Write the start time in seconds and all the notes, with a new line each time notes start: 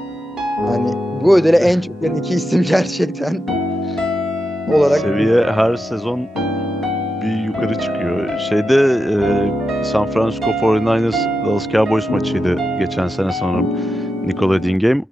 Already playing: C#3 F3 G#3 B3 C#4 F4 G#5 A#5 B5
0.37 G#5
0.58 G#2 G#3 B3
0.63 F#4
2.01 C#3 G#3 B3
2.06 F4
3.47 F#2 F#3 A#3 F#5
3.51 E4
3.98 E5
4.67 F#3 D#4 D#5
4.96 C#5
5.43 D#5
6.35 G2 E3 A#3 C#4 G5
6.83 F#5
7.54 E3 G3 E5
7.58 C4
7.79 D#5
8.28 E5
9.17 C#2 C#3
9.21 B3 F5
9.28 F4
9.60 D5
9.69 D#5
10.42 F5
11.12 D#3 C#4 F4 F5
11.86 D#5
12.08 F2 C3 G#3
12.13 D#4
12.58 F5
13.29 F#5
13.53 A#2 F#3 G#3 C#4 D4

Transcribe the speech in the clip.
Yani bu ödüle en çok gelen iki isim gerçekten olarak Seviye her sezon bir yukarı çıkıyor. Şeyde e, San Francisco 49ers Dallas Cowboys maçıydı geçen sene sanırım Nikola Dingame.